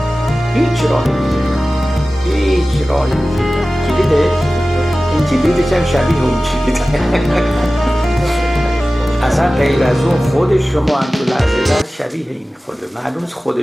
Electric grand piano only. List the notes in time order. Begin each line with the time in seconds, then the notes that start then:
Already playing: A#2 F3 G#3 D5
1.05 A#2 D#3 G3 C4
3.11 C3 F3 G#3 D#4
6.99 A#2 F3 G#3 D4
9.32 A#2 D#3 G3 C4
11.39 G#3 D#4 F4 C5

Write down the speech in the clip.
هیچ راهی وجود نداره. هیچ راهی وجود نداره. کلیدش؟ این کلیدش هم شبیه اون کلیده. اصلا غیر از اون خود شما هم تو لحظه بعد شبیه این خود معلوم خود